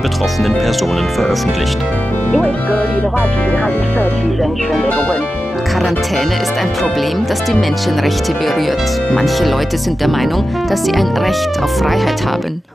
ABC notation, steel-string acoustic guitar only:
X:1
M:4/4
L:1/8
Q:"Swing" 1/4=192
K:Cmix
V:1 name="Steel-string acoustic guitar"
[F,,_E,A,C] z [F,,E,A,C] z [F,,E,A,C] z [F,,E,A,C] z | [C,G,B,E] z [C,G,B,E] z [C,G,B,E] z [C,G,B,E] z | [C,G,B,E] z [C,G,B,E] z [C,G,B,E] z [C,G,B,E] z | [A,,G,B,^C] z [A,,G,B,C] z [A,,G,B,C] z [A,,G,B,C] z |
[D,A,CF] z [D,A,CF] z [D,A,CF] z [D,A,CF] z | [D,A,CF] z [D,A,CF] z [D,A,CF] z [D,A,CF] z | [G,,F,=B,D] z [G,,F,B,D] z [G,,F,B,D] z [G,,F,B,D] z | [C,G,B,E] z [C,G,B,E] z [C,G,B,E] z [C,G,B,E] z |
[C,G,B,E] z [C,G,B,E] z [C,G,B,E] z [C,G,B,E] z | [F,C_EA] z [F,CEA] z [F,CEA] z [F,CEA] z |]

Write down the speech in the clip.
betroffenen Personen veröffentlicht. Quarantäne ist ein Problem, das die Menschenrechte berührt. Manche Leute sind der Meinung, dass sie ein Recht auf Freiheit haben.